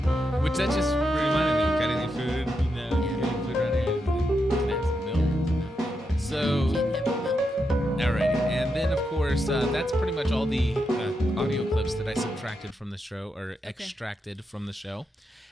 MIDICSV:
0, 0, Header, 1, 6, 480
1, 0, Start_track
1, 0, Tempo, 638298
1, 30, Time_signature, 4, 2, 24, 8
1, 9558, End_track
2, 0, Start_track
2, 0, Title_t, "Tine electric piano"
2, 0, Program_c, 0, 4
2, 20, Note_on_c, 0, 55, 73
2, 22, Note_on_c, 0, 60, 63
2, 25, Note_on_c, 0, 65, 60
2, 31, Note_on_c, 0, 70, 81
2, 251, Note_off_c, 0, 55, 0
2, 251, Note_off_c, 0, 60, 0
2, 253, Note_off_c, 0, 65, 0
2, 256, Note_off_c, 0, 70, 0
2, 402, Note_on_c, 0, 55, 69
2, 407, Note_on_c, 0, 60, 65
2, 408, Note_on_c, 0, 65, 65
2, 412, Note_on_c, 0, 69, 75
2, 919, Note_off_c, 0, 55, 0
2, 921, Note_off_c, 0, 60, 0
2, 922, Note_off_c, 0, 65, 0
2, 924, Note_off_c, 0, 69, 0
2, 978, Note_on_c, 0, 51, 70
2, 981, Note_on_c, 0, 56, 66
2, 984, Note_on_c, 0, 61, 64
2, 988, Note_on_c, 0, 66, 80
2, 1185, Note_off_c, 0, 51, 0
2, 1187, Note_off_c, 0, 56, 0
2, 1188, Note_off_c, 0, 61, 0
2, 1190, Note_off_c, 0, 66, 0
2, 1224, Note_on_c, 0, 51, 66
2, 1227, Note_on_c, 0, 56, 63
2, 1230, Note_on_c, 0, 61, 65
2, 1235, Note_on_c, 0, 66, 78
2, 1678, Note_off_c, 0, 51, 0
2, 1680, Note_off_c, 0, 56, 0
2, 1681, Note_off_c, 0, 61, 0
2, 1684, Note_off_c, 0, 66, 0
2, 2187, Note_on_c, 0, 61, 51
2, 2191, Note_on_c, 0, 56, 44
2, 2193, Note_on_c, 0, 70, 90
2, 2196, Note_on_c, 0, 60, 55
2, 2667, Note_on_c, 0, 72, 103
2, 2686, Note_off_c, 0, 70, 0
2, 2910, Note_on_c, 0, 68, 89
2, 2916, Note_off_c, 0, 72, 0
2, 2982, Note_off_c, 0, 68, 0
2, 3064, Note_on_c, 0, 65, 84
2, 3227, Note_on_c, 0, 67, 78
2, 3232, Note_off_c, 0, 65, 0
2, 3387, Note_on_c, 0, 68, 91
2, 3393, Note_off_c, 0, 67, 0
2, 3545, Note_on_c, 0, 70, 88
2, 3553, Note_off_c, 0, 68, 0
2, 3838, Note_off_c, 0, 61, 0
2, 3841, Note_off_c, 0, 56, 0
2, 3843, Note_off_c, 0, 60, 0
2, 3860, Note_on_c, 0, 52, 58
2, 3866, Note_on_c, 0, 59, 51
2, 3871, Note_on_c, 0, 63, 61
2, 4201, Note_off_c, 0, 52, 0
2, 4204, Note_off_c, 0, 59, 0
2, 4207, Note_off_c, 0, 63, 0
2, 4717, Note_off_c, 0, 70, 0
2, 4823, Note_on_c, 0, 55, 52
2, 4826, Note_on_c, 0, 58, 46
2, 4831, Note_on_c, 0, 64, 56
2, 5076, Note_on_c, 0, 72, 91
2, 5163, Note_off_c, 0, 55, 0
2, 5164, Note_off_c, 0, 58, 0
2, 5167, Note_off_c, 0, 64, 0
2, 5220, Note_off_c, 0, 72, 0
2, 5220, Note_on_c, 0, 73, 94
2, 5307, Note_off_c, 0, 73, 0
2, 5315, Note_on_c, 0, 70, 88
2, 5455, Note_on_c, 0, 72, 90
2, 5459, Note_off_c, 0, 70, 0
2, 5544, Note_off_c, 0, 72, 0
2, 5553, Note_on_c, 0, 73, 101
2, 5784, Note_on_c, 0, 51, 57
2, 5789, Note_on_c, 0, 56, 53
2, 5791, Note_on_c, 0, 71, 100
2, 5793, Note_on_c, 0, 61, 60
2, 5799, Note_off_c, 0, 73, 0
2, 6172, Note_on_c, 0, 75, 108
2, 6185, Note_off_c, 0, 71, 0
2, 6477, Note_off_c, 0, 51, 0
2, 6479, Note_off_c, 0, 56, 0
2, 6481, Note_off_c, 0, 61, 0
2, 6649, Note_on_c, 0, 73, 95
2, 6667, Note_off_c, 0, 75, 0
2, 6748, Note_on_c, 0, 70, 89
2, 6751, Note_off_c, 0, 73, 0
2, 6984, Note_on_c, 0, 51, 51
2, 6986, Note_on_c, 0, 56, 47
2, 6991, Note_on_c, 0, 61, 53
2, 7105, Note_off_c, 0, 70, 0
2, 7129, Note_on_c, 0, 68, 86
2, 7203, Note_off_c, 0, 51, 0
2, 7204, Note_off_c, 0, 56, 0
2, 7206, Note_off_c, 0, 61, 0
2, 7354, Note_off_c, 0, 68, 0
2, 7370, Note_on_c, 0, 71, 82
2, 7468, Note_on_c, 0, 69, 94
2, 7471, Note_off_c, 0, 71, 0
2, 8061, Note_off_c, 0, 69, 0
2, 8092, Note_on_c, 0, 68, 89
2, 8136, Note_off_c, 0, 68, 0
2, 8189, Note_on_c, 0, 66, 82
2, 8424, Note_on_c, 0, 54, 58
2, 8428, Note_on_c, 0, 56, 48
2, 8431, Note_on_c, 0, 60, 58
2, 8573, Note_on_c, 0, 68, 82
2, 8583, Note_off_c, 0, 66, 0
2, 8763, Note_off_c, 0, 54, 0
2, 8765, Note_off_c, 0, 56, 0
2, 8767, Note_off_c, 0, 60, 0
2, 8812, Note_on_c, 0, 69, 79
2, 8820, Note_off_c, 0, 68, 0
2, 9262, Note_off_c, 0, 69, 0
2, 9558, End_track
3, 0, Start_track
3, 0, Title_t, "Tenor saxophone"
3, 0, Program_c, 1, 66
3, 44, Note_on_c, 1, 60, 87
3, 221, Note_off_c, 1, 60, 0
3, 238, Note_on_c, 1, 59, 67
3, 285, Note_on_c, 1, 60, 94
3, 297, Note_off_c, 1, 59, 0
3, 523, Note_on_c, 1, 62, 97
3, 535, Note_off_c, 1, 60, 0
3, 763, Note_on_c, 1, 63, 109
3, 774, Note_off_c, 1, 62, 0
3, 1716, Note_off_c, 1, 63, 0
3, 9558, End_track
4, 0, Start_track
4, 0, Title_t, "Upright bass"
4, 0, Program_c, 2, 32
4, 28, Note_on_c, 2, 36, 97
4, 365, Note_off_c, 2, 36, 0
4, 412, Note_on_c, 2, 36, 84
4, 834, Note_off_c, 2, 36, 0
4, 991, Note_on_c, 2, 35, 93
4, 1116, Note_off_c, 2, 35, 0
4, 1228, Note_on_c, 2, 39, 90
4, 1440, Note_off_c, 2, 39, 0
4, 1468, Note_on_c, 2, 35, 76
4, 1594, Note_off_c, 2, 35, 0
4, 1710, Note_on_c, 2, 36, 70
4, 1835, Note_off_c, 2, 36, 0
4, 1851, Note_on_c, 2, 35, 81
4, 1937, Note_off_c, 2, 35, 0
4, 1947, Note_on_c, 2, 34, 98
4, 2781, Note_off_c, 2, 34, 0
4, 2805, Note_on_c, 2, 32, 89
4, 2894, Note_off_c, 2, 32, 0
4, 3151, Note_on_c, 2, 36, 87
4, 3486, Note_off_c, 2, 36, 0
4, 3870, Note_on_c, 2, 37, 104
4, 4081, Note_off_c, 2, 37, 0
4, 4121, Note_on_c, 2, 35, 90
4, 4241, Note_off_c, 2, 35, 0
4, 4583, Note_on_c, 2, 32, 90
4, 4797, Note_off_c, 2, 32, 0
4, 4834, Note_on_c, 2, 30, 82
4, 5043, Note_off_c, 2, 30, 0
4, 5071, Note_on_c, 2, 34, 84
4, 5282, Note_off_c, 2, 34, 0
4, 5696, Note_on_c, 2, 36, 93
4, 5780, Note_off_c, 2, 36, 0
4, 5790, Note_on_c, 2, 35, 109
4, 6622, Note_off_c, 2, 35, 0
4, 6643, Note_on_c, 2, 34, 92
4, 6733, Note_off_c, 2, 34, 0
4, 6989, Note_on_c, 2, 35, 83
4, 7325, Note_off_c, 2, 35, 0
4, 7708, Note_on_c, 2, 38, 113
4, 7920, Note_off_c, 2, 38, 0
4, 7957, Note_on_c, 2, 36, 90
4, 8079, Note_off_c, 2, 36, 0
4, 8570, Note_on_c, 2, 33, 85
4, 8657, Note_off_c, 2, 33, 0
4, 8907, Note_on_c, 2, 32, 86
4, 9119, Note_off_c, 2, 32, 0
4, 9533, Note_on_c, 2, 38, 82
4, 9558, Note_off_c, 2, 38, 0
4, 9558, End_track
5, 0, Start_track
5, 0, Title_t, "Muted upright bass strokes"
5, 1133, Note_on_c, 9, 29, 46
5, 1208, Note_off_c, 9, 29, 0
5, 9558, End_track
6, 0, Start_track
6, 0, Title_t, "Drums"
6, 25, Note_on_c, 9, 51, 53
6, 26, Note_on_c, 9, 36, 104
6, 100, Note_off_c, 9, 51, 0
6, 102, Note_off_c, 9, 36, 0
6, 277, Note_on_c, 9, 36, 89
6, 352, Note_off_c, 9, 36, 0
6, 407, Note_on_c, 9, 51, 56
6, 482, Note_off_c, 9, 51, 0
6, 507, Note_on_c, 9, 38, 104
6, 511, Note_on_c, 9, 44, 44
6, 511, Note_on_c, 9, 51, 59
6, 582, Note_off_c, 9, 38, 0
6, 586, Note_off_c, 9, 44, 0
6, 586, Note_off_c, 9, 51, 0
6, 889, Note_on_c, 9, 51, 62
6, 895, Note_on_c, 9, 38, 33
6, 964, Note_off_c, 9, 51, 0
6, 971, Note_off_c, 9, 38, 0
6, 986, Note_on_c, 9, 51, 67
6, 1061, Note_off_c, 9, 51, 0
6, 1227, Note_on_c, 9, 36, 78
6, 1302, Note_off_c, 9, 36, 0
6, 1371, Note_on_c, 9, 51, 49
6, 1446, Note_off_c, 9, 51, 0
6, 1469, Note_on_c, 9, 38, 58
6, 1544, Note_off_c, 9, 38, 0
6, 1612, Note_on_c, 9, 38, 57
6, 1687, Note_off_c, 9, 38, 0
6, 1707, Note_on_c, 9, 38, 73
6, 1782, Note_off_c, 9, 38, 0
6, 1851, Note_on_c, 9, 38, 91
6, 1926, Note_off_c, 9, 38, 0
6, 1946, Note_on_c, 9, 36, 100
6, 1946, Note_on_c, 9, 51, 57
6, 2021, Note_off_c, 9, 36, 0
6, 2021, Note_off_c, 9, 51, 0
6, 2189, Note_on_c, 9, 51, 57
6, 2196, Note_on_c, 9, 36, 92
6, 2264, Note_off_c, 9, 51, 0
6, 2272, Note_off_c, 9, 36, 0
6, 2326, Note_on_c, 9, 51, 41
6, 2401, Note_off_c, 9, 51, 0
6, 2426, Note_on_c, 9, 38, 111
6, 2430, Note_on_c, 9, 44, 43
6, 2430, Note_on_c, 9, 51, 64
6, 2502, Note_off_c, 9, 38, 0
6, 2505, Note_off_c, 9, 44, 0
6, 2505, Note_off_c, 9, 51, 0
6, 2573, Note_on_c, 9, 38, 35
6, 2648, Note_off_c, 9, 38, 0
6, 2666, Note_on_c, 9, 51, 58
6, 2669, Note_on_c, 9, 38, 32
6, 2741, Note_off_c, 9, 51, 0
6, 2745, Note_off_c, 9, 38, 0
6, 2803, Note_on_c, 9, 36, 88
6, 2809, Note_on_c, 9, 51, 40
6, 2816, Note_on_c, 9, 38, 30
6, 2878, Note_off_c, 9, 36, 0
6, 2884, Note_off_c, 9, 51, 0
6, 2891, Note_off_c, 9, 38, 0
6, 2908, Note_on_c, 9, 51, 64
6, 2983, Note_off_c, 9, 51, 0
6, 3052, Note_on_c, 9, 36, 89
6, 3127, Note_off_c, 9, 36, 0
6, 3148, Note_on_c, 9, 36, 92
6, 3154, Note_on_c, 9, 51, 53
6, 3224, Note_off_c, 9, 36, 0
6, 3229, Note_off_c, 9, 51, 0
6, 3294, Note_on_c, 9, 51, 36
6, 3369, Note_off_c, 9, 51, 0
6, 3387, Note_on_c, 9, 44, 58
6, 3387, Note_on_c, 9, 51, 77
6, 3394, Note_on_c, 9, 38, 119
6, 3462, Note_off_c, 9, 44, 0
6, 3462, Note_off_c, 9, 51, 0
6, 3469, Note_off_c, 9, 38, 0
6, 3628, Note_on_c, 9, 51, 53
6, 3632, Note_on_c, 9, 36, 84
6, 3632, Note_on_c, 9, 38, 31
6, 3703, Note_off_c, 9, 51, 0
6, 3707, Note_off_c, 9, 36, 0
6, 3707, Note_off_c, 9, 38, 0
6, 3772, Note_on_c, 9, 51, 42
6, 3847, Note_off_c, 9, 51, 0
6, 3868, Note_on_c, 9, 36, 106
6, 3872, Note_on_c, 9, 51, 57
6, 3943, Note_off_c, 9, 36, 0
6, 3947, Note_off_c, 9, 51, 0
6, 4114, Note_on_c, 9, 51, 59
6, 4119, Note_on_c, 9, 36, 89
6, 4189, Note_off_c, 9, 51, 0
6, 4194, Note_off_c, 9, 36, 0
6, 4350, Note_on_c, 9, 38, 103
6, 4354, Note_on_c, 9, 44, 46
6, 4354, Note_on_c, 9, 51, 62
6, 4425, Note_off_c, 9, 38, 0
6, 4429, Note_off_c, 9, 44, 0
6, 4429, Note_off_c, 9, 51, 0
6, 4495, Note_on_c, 9, 38, 33
6, 4570, Note_off_c, 9, 38, 0
6, 4584, Note_on_c, 9, 36, 94
6, 4589, Note_on_c, 9, 51, 57
6, 4659, Note_off_c, 9, 36, 0
6, 4664, Note_off_c, 9, 51, 0
6, 4731, Note_on_c, 9, 51, 47
6, 4738, Note_on_c, 9, 38, 34
6, 4806, Note_off_c, 9, 51, 0
6, 4813, Note_off_c, 9, 38, 0
6, 4831, Note_on_c, 9, 51, 63
6, 4906, Note_off_c, 9, 51, 0
6, 4973, Note_on_c, 9, 36, 88
6, 5048, Note_off_c, 9, 36, 0
6, 5073, Note_on_c, 9, 51, 53
6, 5149, Note_off_c, 9, 51, 0
6, 5214, Note_on_c, 9, 51, 38
6, 5289, Note_off_c, 9, 51, 0
6, 5305, Note_on_c, 9, 44, 52
6, 5305, Note_on_c, 9, 51, 75
6, 5312, Note_on_c, 9, 38, 119
6, 5380, Note_off_c, 9, 44, 0
6, 5380, Note_off_c, 9, 51, 0
6, 5387, Note_off_c, 9, 38, 0
6, 5550, Note_on_c, 9, 51, 56
6, 5553, Note_on_c, 9, 38, 33
6, 5625, Note_off_c, 9, 51, 0
6, 5629, Note_off_c, 9, 38, 0
6, 5788, Note_on_c, 9, 36, 99
6, 5789, Note_on_c, 9, 51, 57
6, 5863, Note_off_c, 9, 36, 0
6, 5864, Note_off_c, 9, 51, 0
6, 6029, Note_on_c, 9, 51, 59
6, 6038, Note_on_c, 9, 36, 96
6, 6104, Note_off_c, 9, 51, 0
6, 6113, Note_off_c, 9, 36, 0
6, 6170, Note_on_c, 9, 51, 41
6, 6245, Note_off_c, 9, 51, 0
6, 6269, Note_on_c, 9, 38, 105
6, 6273, Note_on_c, 9, 44, 49
6, 6273, Note_on_c, 9, 51, 67
6, 6344, Note_off_c, 9, 38, 0
6, 6348, Note_off_c, 9, 44, 0
6, 6348, Note_off_c, 9, 51, 0
6, 6505, Note_on_c, 9, 51, 55
6, 6509, Note_on_c, 9, 38, 33
6, 6580, Note_off_c, 9, 51, 0
6, 6584, Note_off_c, 9, 38, 0
6, 6643, Note_on_c, 9, 36, 88
6, 6647, Note_on_c, 9, 51, 46
6, 6654, Note_on_c, 9, 38, 32
6, 6718, Note_off_c, 9, 36, 0
6, 6723, Note_off_c, 9, 51, 0
6, 6729, Note_off_c, 9, 38, 0
6, 6745, Note_on_c, 9, 51, 63
6, 6820, Note_off_c, 9, 51, 0
6, 6891, Note_on_c, 9, 36, 90
6, 6967, Note_off_c, 9, 36, 0
6, 6988, Note_on_c, 9, 36, 91
6, 6990, Note_on_c, 9, 51, 58
6, 7063, Note_off_c, 9, 36, 0
6, 7065, Note_off_c, 9, 51, 0
6, 7226, Note_on_c, 9, 44, 59
6, 7226, Note_on_c, 9, 51, 79
6, 7233, Note_on_c, 9, 38, 124
6, 7301, Note_off_c, 9, 44, 0
6, 7301, Note_off_c, 9, 51, 0
6, 7308, Note_off_c, 9, 38, 0
6, 7469, Note_on_c, 9, 51, 51
6, 7472, Note_on_c, 9, 36, 85
6, 7472, Note_on_c, 9, 38, 32
6, 7544, Note_off_c, 9, 51, 0
6, 7547, Note_off_c, 9, 36, 0
6, 7548, Note_off_c, 9, 38, 0
6, 7611, Note_on_c, 9, 51, 42
6, 7686, Note_off_c, 9, 51, 0
6, 7707, Note_on_c, 9, 36, 103
6, 7708, Note_on_c, 9, 51, 59
6, 7782, Note_off_c, 9, 36, 0
6, 7783, Note_off_c, 9, 51, 0
6, 7951, Note_on_c, 9, 51, 57
6, 7958, Note_on_c, 9, 36, 93
6, 8027, Note_off_c, 9, 51, 0
6, 8033, Note_off_c, 9, 36, 0
6, 8088, Note_on_c, 9, 51, 43
6, 8163, Note_off_c, 9, 51, 0
6, 8188, Note_on_c, 9, 38, 103
6, 8191, Note_on_c, 9, 44, 46
6, 8191, Note_on_c, 9, 51, 65
6, 8263, Note_off_c, 9, 38, 0
6, 8267, Note_off_c, 9, 44, 0
6, 8267, Note_off_c, 9, 51, 0
6, 8332, Note_on_c, 9, 38, 37
6, 8407, Note_off_c, 9, 38, 0
6, 8421, Note_on_c, 9, 36, 92
6, 8423, Note_on_c, 9, 51, 60
6, 8496, Note_off_c, 9, 36, 0
6, 8498, Note_off_c, 9, 51, 0
6, 8566, Note_on_c, 9, 51, 42
6, 8573, Note_on_c, 9, 38, 32
6, 8641, Note_off_c, 9, 51, 0
6, 8648, Note_off_c, 9, 38, 0
6, 8664, Note_on_c, 9, 51, 67
6, 8739, Note_off_c, 9, 51, 0
6, 8811, Note_on_c, 9, 36, 95
6, 8886, Note_off_c, 9, 36, 0
6, 8909, Note_on_c, 9, 51, 54
6, 8984, Note_off_c, 9, 51, 0
6, 9140, Note_on_c, 9, 44, 55
6, 9140, Note_on_c, 9, 51, 83
6, 9147, Note_on_c, 9, 38, 123
6, 9216, Note_off_c, 9, 44, 0
6, 9216, Note_off_c, 9, 51, 0
6, 9223, Note_off_c, 9, 38, 0
6, 9385, Note_on_c, 9, 51, 59
6, 9460, Note_off_c, 9, 51, 0
6, 9527, Note_on_c, 9, 51, 44
6, 9558, Note_off_c, 9, 51, 0
6, 9558, End_track
0, 0, End_of_file